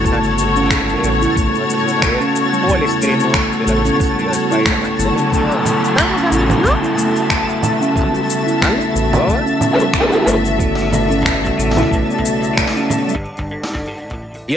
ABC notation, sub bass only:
X:1
M:4/4
L:1/8
Q:"Swing 16ths" 1/4=91
K:Amix
V:1 name="Sub bass" clef=bass
G,,,3 A,,, A,,, z3 | z3 A,,, z3 G,,, | z3 A,,, A,,, z3 | z3 A,,, z3 G,,,- |
G,,,3 A,,, A,,, z3 |]